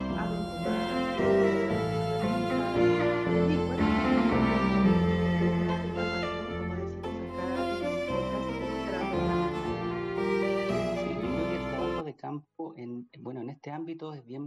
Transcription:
Already playing: grand piano C2 C3 G3 E4 C5, viola C5
0.10 grand piano F1 F2, violin F5
0.64 cello A3, grand piano A3 F4 C5, viola C5
0.91 cello C4
1.17 grand piano G1 G2 A#3 E4 C5, cello G4, viola A#4, violin E5
1.45 cello E4
1.70 grand piano A1 A2, viola A4, violin F5
2.22 cello A3, grand piano A3 F4 C5, viola F4
2.50 cello C4
2.75 grand piano A#1 A#2 D4 F4 A#4, cello F4, violin D5
3.02 cello D4
3.26 grand piano F1 F2 C4 F4 A4, viola A4, violin A4
3.78 grand piano D2 D3 D4 F4 A4, cello A3, viola F4
4.04 cello C4
4.17 cello A#3
4.29 grand piano C2 C3 A#3 E4 C5, cello A3, viola G4, violin A#4
4.57 cello G3
4.84 grand piano F1 F2, cello F3, violin A4, viola A4
5.41 grand piano A3 F4 C5, viola A4
5.69 viola C5
5.96 grand piano A3 F4 C5, viola F5
6.23 viola D5
6.49 grand piano F1 F2, cello A4
6.77 cello G4
7.03 viola A3, grand piano C4 F4 C5, cello F4, violin A4
7.29 viola C4, violin C5
7.55 grand piano C4 F4 C5, viola F4, violin F5
7.82 viola D4, violin D5
8.08 grand piano C2 C3, viola C4, cello E4, violin C5
8.48 viola A#3, violin A#4
8.61 viola A3, grand piano C4 E4 C5, violin A4
9.01 viola G3, violin G4
9.13 grand piano D2 D3 A3 F4 C5, viola F3, cello D4, violin F4
9.53 viola A3, violin A4
9.65 grand piano A#1 A#2, cello F4, viola G4
9.91 viola F4, cello G4
10.17 grand piano G3 F4 A#4, viola G4, violin A#4
10.42 violin D5
10.69 grand piano B1 B2 F3 F4 G#4, viola G#4, cello G#4, violin E5
10.96 violin D5
11.23 grand piano C2 C3, viola F4, cello A4, violin D5
11.78 grand piano F3 F4 A4, viola F4, violin C5

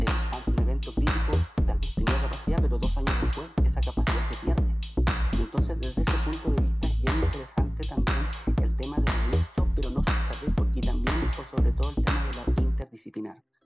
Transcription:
0.08 kick, clap
0.33 open hi-hat
0.47 fm bass A1
0.58 kick
0.83 open hi-hat
0.97 fm bass A1
1.08 kick, clap
1.33 fm bass E2, open hi-hat
1.58 fm bass E1, kick
1.83 open hi-hat
1.97 fm bass D1
2.08 kick, clap
2.33 open hi-hat
2.47 fm bass E1
2.58 kick
2.83 fm bass E1, open hi-hat
3.08 kick, clap
3.22 fm bass B1
3.33 open hi-hat
3.58 fm bass B1, kick
3.83 open hi-hat
3.97 fm bass A1
4.08 kick, clap
4.33 open hi-hat
4.47 fm bass B1
4.58 kick
4.83 open hi-hat
4.97 fm bass B1
5.08 kick, clap
5.33 fm bass F#1, open hi-hat
5.58 fm bass A1, kick
5.83 open hi-hat
5.97 fm bass G1
6.08 kick, clap
6.33 open hi-hat
6.47 fm bass A1
6.58 kick
6.83 fm bass A1, open hi-hat
7.08 kick, clap
7.22 fm bass E2
7.33 open hi-hat
7.58 fm bass A1, kick
7.83 open hi-hat
7.97 fm bass G1
8.08 kick, clap
8.33 open hi-hat
8.47 fm bass A1
8.58 kick
8.83 open hi-hat
8.97 fm bass A1
9.08 kick, clap
9.33 fm bass E2, open hi-hat
9.58 fm bass E1, kick
9.83 open hi-hat
9.97 fm bass D1
10.08 kick, clap
10.33 open hi-hat
10.47 fm bass E1
10.58 kick
10.83 fm bass E1, open hi-hat
11.08 kick, clap
11.22 fm bass B1
11.33 open hi-hat
11.58 fm bass B1, kick
11.83 open hi-hat
11.97 fm bass A1
12.08 kick, clap
12.33 open hi-hat
12.47 fm bass B1
12.58 kick

